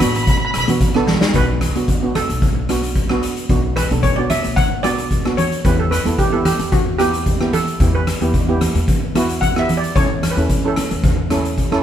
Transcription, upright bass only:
0.01 A1
0.55 B1
1.34 B1
1.75 B1
2.30 B1
3.49 B1
3.91 B1
4.45 B1
5.65 E2
6.05 E2
6.59 E2
7.80 E2
8.21 E2
8.74 E2
9.96 E2
10.36 E2
10.91 E2

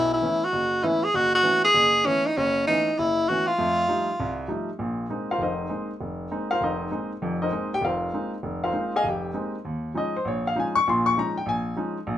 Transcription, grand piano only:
Already playing: B1 B2
0.22 E3 A3 B3 C#4
0.53 F#1
0.83 E3 A3 B3 C#4
1.14 F#1
1.43 E3 A3 B3 C#4
1.74 F#1
2.06 E3 A3 B3 C#4
2.38 F#1
2.68 E3 A3 B3 C#4
2.99 F#1
3.30 E3 A3 B3 C#4
3.58 F2 A3
3.88 F3 G3 A3 D#4
4.20 C2
4.48 F3 G3 A3 D#4
4.79 A#1 A#2
5.10 G#3 A#3 C4 D#4
5.31 F4 A#4 C5 F5
5.38 F1
5.42 D#4 A#4 C5 D#5
5.69 G#3 A#3 C4 D#4
6.01 F1
6.31 G#3 A#3 C4 D#4
6.51 F4 A#4 C5 F5
6.61 F1 D#4 A#4 C5 D#5
6.91 G#3 A#3 C4 D#4
7.22 F1 F2
7.42 D#4 A#4 C5 D#5
7.52 G#3 A#3 C4 D#4
7.74 G4 G5
7.81 F1 F4 A#4 C5 F5
8.13 G#3 A#3 C4 D#4
8.43 F1
8.64 F4 A#4 C5 F5
8.72 G#3 A#3 C4 D#4
8.96 G#4 D#5 F5 G#5
9.04 F1
9.09 G4 G5
9.34 G#3 A#3 C4 D#4
9.65 D#2
9.94 F3 G#3 C#4 D#4 D#5
10.16 C5
10.25 A#1 C#5
10.47 F5
10.56 F3 G#3 C#4 D#4
10.60 G#5
10.75 C#6
10.88 A#1 A#2 C6
11.06 C#6
11.17 F3 G#3 C#4 D#4 A#5
11.38 G5
11.46 A#1 G#5
11.76 F3 G#3 C#4 D#4
12.07 A#1

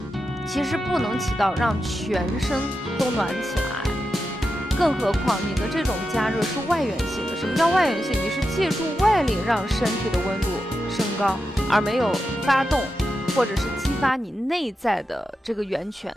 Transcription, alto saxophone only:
0.14 F#4
2.44 G#4
2.87 A#4
3.30 C5
3.57 C5
3.86 G#4
4.43 F4
4.72 F#4
5.15 F4
5.57 D#4
5.86 F#4
7.00 A#4
7.43 C5
7.86 C#5
8.15 C#5
8.44 A#4
9.01 F#4
9.30 G#4
9.73 F#4
10.15 F4
10.44 G#4
11.58 G#4
12.01 A#4
12.44 C5
12.72 C5
13.01 G#4
13.58 F4
13.86 F#4

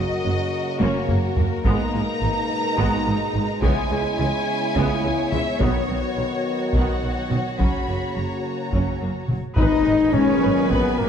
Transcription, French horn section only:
Already playing: A#3 F#4
1.66 D#4
3.64 B3 E4
5.60 F#4
7.58 A#3
9.58 D#4
10.13 C#4
10.69 B3
10.98 A#3

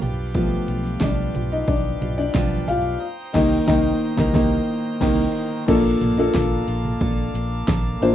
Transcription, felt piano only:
0.35 F3 A3 B3
1.03 D4 D5
1.52 D#4 D#5
1.68 D4 D5
2.18 D4 D5
2.68 F4 F5
3.33 D#3 A#3 D#4 D#5
3.67 D#3 A#3 D#4 D#5
4.17 D#3 A#3
4.33 D#3 A#3
5.01 D#3 A#3
5.67 A#2 A#3 D4 F4 A4
6.18 A#3 D4 F4 A4
8.01 A#3 D4 F4 C5

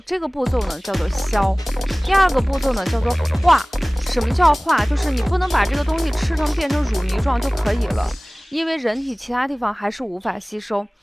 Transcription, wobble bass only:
0.46 D#1
0.94 F1
1.66 D#1
1.81 D#1
2.29 D#1
2.53 D#1
3.01 D#2
3.10 D#2
3.73 D#1
4.21 C#2
4.30 G#1
4.78 A#1
5.50 G#1
5.65 G#1
6.13 G#1
6.37 G#1
6.85 G#1
6.94 G#1
7.18 G#1
7.57 G#1
7.90 D#1

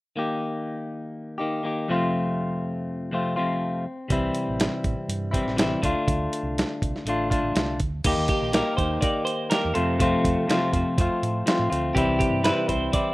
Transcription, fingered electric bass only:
4.10 C2
4.48 A1
4.85 A1
5.08 G2
5.46 A1
5.84 D2
6.08 D2
6.43 C2
6.82 C2
7.05 A1
7.43 A1
7.55 C2
7.80 D2
8.05 D#2
8.17 D#2
8.42 A#1
8.78 D#2
9.65 E2
9.76 F2
10.25 F2
10.49 F3
10.74 F2
10.98 F2
11.22 A2
11.59 A2
11.72 D2
11.96 C2
12.07 C2
12.31 G2
12.69 C2

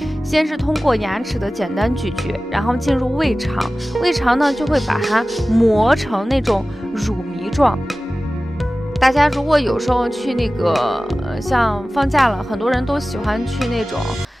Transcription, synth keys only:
Already playing: F#3 C#4 F4
0.01 D#4
2.88 B4
3.24 G#3 B3 F#4
3.95 A#4
4.68 A#3 B3 F#4
5.01 G#4
5.37 F4
5.73 F#3 C#4 D#4 F4
6.82 F#3 C#4 F4
8.60 B4
9.67 A#3 B3 F#4 A#4
10.03 G#4
10.74 F#4
11.10 F#3 C#4 F4
11.45 F#4

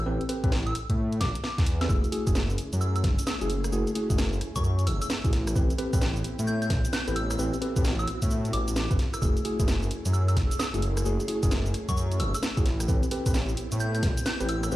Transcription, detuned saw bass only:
0.06 A1
0.44 A1
0.90 A2
1.21 A1
1.58 E2
1.89 F#1
2.27 F#1
2.73 F#2
3.04 F#1
3.41 F#1
3.72 F#1
4.10 F#1
4.56 F#2
4.87 F#1
5.25 A1
5.56 A1
5.93 A1
6.39 A2
6.70 A1
7.08 A1
7.39 A1
7.76 A1
8.22 A2
8.53 A1
8.91 G1
9.22 F#1
9.60 F#1
10.05 F#2
10.37 F#1
10.74 F#1
11.05 F#1
11.43 F#1
11.89 F#2
12.20 F#1
12.57 A1
12.88 A1
13.26 A1
13.72 A2
14.03 A1
14.41 A1
14.72 A1

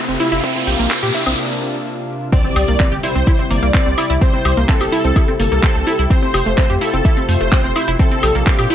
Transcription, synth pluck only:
0.08 C4
0.20 E4
0.32 E4
0.44 C4
0.56 C4
0.67 G4
0.79 A#3
0.91 C4
1.03 G4
1.14 E4
1.26 C4
2.32 C4
2.44 C4
2.56 G4
2.68 A#3
2.80 C4
2.92 G4
3.03 E4
3.15 C4
3.27 E4
3.39 C4
3.51 A#3
3.63 A#3
3.74 C4
3.86 C4
3.98 E4
4.10 E4
4.21 C4
4.34 C4
4.45 G4
4.57 A#3
4.69 C4
4.81 G4
4.92 E4
5.05 C4
5.16 E4
5.28 C4
5.40 A#3
5.52 A#3
5.63 C4
5.75 C4
5.87 E4
5.99 E4
6.11 C4
6.23 C4
6.34 G4
6.46 A3
6.58 C4
6.70 G4
6.81 E4
6.94 C4
7.05 E4
7.17 C4
7.29 A3
7.41 A3
7.52 C4
7.64 C4
7.76 E4
7.88 E4
7.99 C4
8.12 C4
8.23 G4
8.35 A#3
8.47 C4
8.59 G4
8.70 E4

